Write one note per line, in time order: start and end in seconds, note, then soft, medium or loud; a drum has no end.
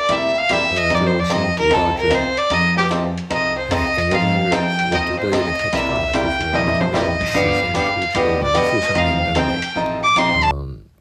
0.00 0.13 D5 medium
0.09 0.43 D2 medium
0.09 0.31 C3 medium
0.09 0.32 G3 soft
0.09 0.32 A#3 medium
0.09 0.32 E4 medium
0.09 0.32 G4 medium
0.09 0.39 E5 medium
0.09 kick soft
0.09 ride medium
0.38 0.54 F5 loud
0.49 0.84 E2 medium
0.49 0.61 C3 medium
0.49 0.61 G3 medium
0.49 0.62 A#3 medium
0.49 0.61 E4 medium
0.49 0.62 G4 loud
0.49 0.79 E5 medium
0.49 kick soft
0.49 hi-hat pedal medium
0.49 ride medium
0.76 0.96 D#5 loud
0.76 ride medium
0.90 1.54 F2 medium
0.90 1.12 F3 medium
0.90 1.12 C4 medium
0.90 1.12 D#4 medium
0.90 1.13 A4 medium
0.90 kick soft
0.90 ride medium
0.94 1.08 D5 medium
1.07 1.21 C5 medium
1.19 1.35 D5 medium
1.29 1.41 F3 medium
1.29 1.42 C4 medium
1.29 1.42 D#4 medium
1.29 1.42 A4 medium
1.29 1.58 D#5 medium
1.29 kick soft
1.29 hi-hat pedal medium
1.29 ride medium
1.57 1.75 A#4 medium
1.57 ride medium
1.70 2.35 C2 medium
1.70 1.93 F3 medium
1.70 1.93 C4 medium
1.70 1.93 D#4 medium
1.70 1.93 A4 medium
1.70 1.98 A4 medium
1.70 kick soft
1.70 ride medium
1.98 2.16 A#4 medium
2.10 2.22 F3 medium
2.10 2.22 C4 medium
2.10 2.22 D#4 medium
2.10 2.22 A4 medium
2.10 kick soft
2.10 hi-hat pedal medium
2.10 ride medium
2.14 2.39 C5 medium
2.37 2.55 D5 medium
2.37 ride medium
2.50 3.15 F2 loud
2.50 2.73 F3 medium
2.50 2.73 C4 medium
2.50 2.73 D#4 medium
2.50 2.74 A4 medium
2.50 2.76 D#5 medium
2.50 kick soft
2.50 ride medium
2.77 2.85 G4 medium
2.77 snare medium
2.90 3.03 F3 medium
2.90 3.03 C4 medium
2.90 3.03 D#4 medium
2.90 3.03 A4 medium
2.90 kick soft
2.90 hi-hat pedal soft
2.90 ride medium
3.17 ride soft
3.30 3.95 C2 medium
3.30 3.53 F3 medium
3.30 3.53 C4 medium
3.30 3.53 D#4 medium
3.30 3.54 A4 medium
3.30 3.57 D#5 medium
3.30 kick soft
3.30 ride medium
3.58 3.75 C5 medium
3.71 3.83 F3 medium
3.71 3.83 C4 medium
3.71 3.83 D#4 medium
3.71 3.83 A4 medium
3.71 4.16 D#5 loud
3.71 kick soft
3.71 hi-hat pedal medium
3.71 ride medium
3.98 ride medium
4.11 4.44 F2 medium
4.11 4.34 F3 medium
4.11 4.34 C4 medium
4.11 4.34 D#4 medium
4.11 4.34 A4 medium
4.11 4.56 F5 medium
4.11 kick soft
4.11 ride medium
4.51 4.86 F2 medium
4.51 4.64 F3 medium
4.51 4.64 C4 medium
4.51 4.64 D#4 medium
4.51 4.64 A4 medium
4.51 4.96 G5 loud
4.51 kick soft
4.51 hi-hat pedal medium
4.51 ride medium
4.79 ride medium
4.91 5.27 D#2 medium
4.91 5.14 F3 medium
4.91 5.14 C4 medium
4.91 5.15 D#4 medium
4.91 5.15 A4 medium
4.91 5.18 D#5 medium
4.91 kick soft
4.91 ride medium
5.19 5.36 C5 medium
5.32 5.67 D2 medium
5.32 5.44 F3 medium
5.32 5.44 C4 medium
5.32 5.45 D#4 medium
5.32 5.44 A4 medium
5.32 5.77 D#5 medium
5.32 kick soft
5.32 hi-hat pedal medium
5.32 ride medium
5.59 ride medium
5.72 6.37 C2 medium
5.72 5.95 C3 medium
5.72 5.95 G3 medium
5.72 5.95 A#3 medium
5.72 5.95 E4 medium
5.72 5.96 G4 medium
5.72 6.17 E5 medium
5.72 kick soft
5.72 ride medium
6.13 6.25 C3 medium
6.13 6.25 G3 medium
6.13 6.25 A#3 medium
6.13 6.26 E4 medium
6.13 6.26 G4 medium
6.13 6.57 G5 medium
6.13 kick soft
6.13 hi-hat pedal medium
6.13 ride medium
6.40 ride medium
6.53 6.87 A#1 medium
6.53 6.76 C3 medium
6.53 6.76 G3 medium
6.53 6.76 A#3 medium
6.53 6.76 E4 medium
6.53 6.76 G4 medium
6.53 6.82 D#5 medium
6.53 high tom medium
6.67 high tom medium
6.80 6.98 C5 medium
6.80 high tom medium
6.93 7.27 A1 loud
6.93 7.05 C3 medium
6.93 7.06 G3 medium
6.93 7.06 A#3 medium
6.93 7.06 E4 medium
6.93 7.06 G4 medium
6.93 7.37 D#5 medium
6.93 snare medium
6.93 hi-hat pedal medium
7.21 kick medium
7.21 crash medium
7.34 7.98 G1 medium
7.34 7.56 D3 medium
7.34 7.56 F3 medium
7.34 7.57 B3 medium
7.34 7.57 D4 medium
7.34 7.57 G4 medium
7.34 7.75 F5 medium
7.34 kick soft
7.74 7.86 D3 medium
7.74 7.86 F3 medium
7.74 7.86 B3 medium
7.74 7.86 D4 medium
7.74 7.86 G4 medium
7.74 8.19 F5 medium
7.74 kick soft
7.74 hi-hat pedal medium
7.74 ride medium
8.02 ride medium
8.14 8.79 D2 medium
8.14 8.37 D3 medium
8.14 8.37 F3 medium
8.14 8.37 B3 medium
8.14 8.38 D4 medium
8.14 8.38 G4 medium
8.14 8.42 D#5 medium
8.14 kick soft
8.14 ride medium
8.41 8.59 D5 medium
8.41 kick medium
8.54 8.66 D3 medium
8.54 8.66 F3 medium
8.54 8.67 B3 medium
8.54 8.67 D4 medium
8.54 8.67 G4 medium
8.54 8.99 D#5 loud
8.54 kick soft
8.54 hi-hat pedal medium
8.54 ride medium
8.82 snare soft
8.82 ride medium
8.95 9.60 F1 loud
8.95 9.17 F3 medium
8.95 9.17 C4 medium
8.95 9.18 D#4 medium
8.95 9.18 A4 medium
8.95 9.40 F5 medium
8.95 kick soft
8.95 ride medium
9.35 9.47 F3 medium
9.35 9.47 C4 medium
9.35 9.48 D#4 medium
9.35 9.47 A4 medium
9.35 9.77 G5 medium
9.35 kick soft
9.35 hi-hat pedal medium
9.35 ride medium
9.62 ride medium
9.75 10.10 A1 loud
9.75 9.98 F3 medium
9.75 9.98 C4 medium
9.75 9.99 D#4 medium
9.75 9.99 A4 medium
9.75 kick soft
10.03 10.20 D6 loud
10.16 10.50 A#1 medium
10.16 10.28 F3 medium
10.16 10.28 C4 medium
10.16 10.28 D#4 medium
10.16 10.28 A4 medium
10.16 10.44 C6 medium
10.16 kick soft
10.16 hi-hat pedal medium
10.16 ride medium
10.43 10.51 A5 loud
10.43 ride medium